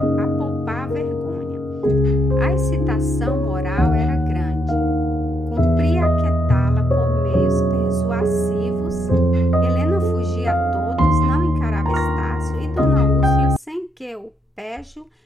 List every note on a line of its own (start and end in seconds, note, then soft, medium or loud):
0.00 1.80 F#2 soft
0.00 0.56 C#3 soft
0.00 1.80 A#3 soft
0.00 1.81 C#4 soft
0.00 1.81 D#4 soft
0.00 1.81 G#4 soft
0.00 1.87 D#5 soft
0.00 1.87 F5 medium
0.00 1.86 F#5 medium
0.90 1.83 A#4 soft
1.83 3.76 C#2 soft
1.83 2.31 G#4 soft
2.30 3.28 C5 medium
2.80 3.76 D#4 soft
2.80 3.76 F4 soft
3.27 3.79 C#5 soft
3.77 5.53 D#2 soft
3.77 4.69 F#5 medium
4.69 5.54 D#4 soft
4.69 5.54 A#4 soft
4.69 5.57 F5 soft
5.57 9.08 E2 soft
5.57 6.02 E5 medium
6.02 6.91 D#5 medium
6.49 7.89 B2 soft
6.91 7.32 C#5 medium
7.33 9.07 F#3 soft
7.33 9.07 C#4 soft
7.33 9.08 F#4 soft
7.33 8.20 G#4 soft
7.33 8.23 C#5 medium
8.21 9.10 G#4 medium
9.09 10.94 F2 soft
9.09 9.55 C5 medium
9.53 10.48 D#5 medium
10.01 10.94 F4 soft
10.01 10.95 A4 soft
10.47 10.97 F5 medium
10.98 12.74 D#2 soft
10.98 11.87 C6 medium
11.86 12.74 F4 soft
11.86 12.74 A#4 soft
11.86 12.74 G5 soft
11.86 12.77 A#5 medium
11.90 12.75 C#6 soft
11.90 12.77 F6 soft
11.96 12.78 A#6 soft
12.77 13.56 C#2 soft
12.77 13.23 D#5 medium
13.23 13.56 G5 medium